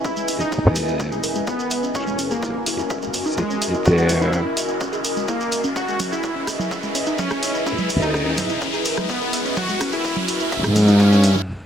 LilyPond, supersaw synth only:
\new Staff \with { instrumentName = "Supersaw synth" } { \time 4/4 \key cis \dorian \tempo 4 = 126 e'8 r16 dis'8 r4. r16 b8. r16 | cis'8 r16 ais8 r4. r16 gis8. r16 | fis'8 r16 e'8 r4. r16 ais8. r16 | fis'8 r16 e'8 r4. r16 cis'8. r16 |
e'8 r16 dis'8 r4. r16 b8. r16 | fis'8 r16 e'8 r4. r16 cis'8. r16 | }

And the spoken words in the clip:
était, je dire, était, était, était, hmm,